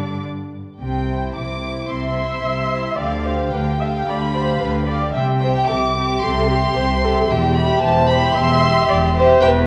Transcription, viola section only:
Already playing: D4
1.89 E5
2.98 D5
3.26 C5
3.53 B4
3.80 E5
4.08 D5
4.35 C5
4.62 B4
4.88 D5
5.15 E5
5.42 C5
5.69 A4
5.95 G4
6.23 A4
6.49 G4
6.76 C5
7.03 A4
7.30 G4
7.83 C5
8.37 E5
8.89 D5
9.16 C5
9.43 B4

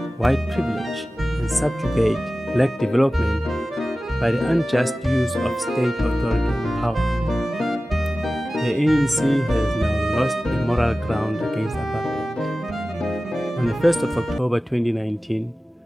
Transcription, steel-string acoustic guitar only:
0.55 A#3 D#4 G4 A#4
0.86 A#3 D#4 G4 A#4
1.51 A#3 D#4 F4 A#4
1.83 C4 D4 F4 A#4
2.47 C4 D#4 G4 A#4
2.79 C4 D#4 G4 A#4
3.45 A#3 D#4 F4 G4
3.77 A#3 D#4 F4 G4
4.40 A#3 C4 E4 G4
4.73 A#3 C4 E4 G4
5.34 A#3 C4 F4 A#4
5.67 A#3 C4 F4 A#4
5.99 A#3 D#4 F4 A#4
6.31 A#3 D4 F4 A#4
6.64 A#3 D4 F4 A#4
7.27 A#3 D4 F4 A#4
7.59 A#3 D4 F4 A#4
8.23 A#3 D#4 G4 A#4
8.54 A#3 D#4 G4 A#4
9.17 A#3 D#4 F4 A#4
9.48 C4 D4 F4 A#4
10.13 C4 D#4 G4 A#4
10.45 C4 D#4 G4 A#4
11.09 D4 D#4 G4 A#4
11.40 D4 D#4 G4 A#4
12.04 C4 D#4 G#4 A#4
12.36 C4 D#4 G#4 A#4
13.00 C4 D#4 F4 G#4
13.31 C4 D#4 F4 G#4
13.95 A#3 D4 F4 A#4
14.27 A#3 D4 F4 A#4

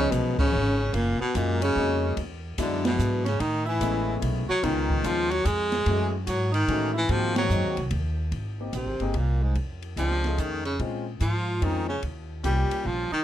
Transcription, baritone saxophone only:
Already playing: C#3
0.12 B2
0.39 C#3
0.95 A#2
1.21 B2
1.36 A#2
1.64 C#3
2.60 D3
2.86 B2
3.28 C#3
3.41 D#3
3.68 E3
4.50 F#3
4.64 D#3
5.06 F3
5.31 F#3
5.46 G#3
6.29 F#3
6.54 D#3
6.97 E3
7.11 F3
7.38 F#3
8.75 C3
9.17 A#2
9.44 G#2
9.99 F3
10.40 D#3
10.66 C#3
11.21 F3
11.63 D#3
11.89 C#3
12.45 G3
12.86 F3
13.13 D#3

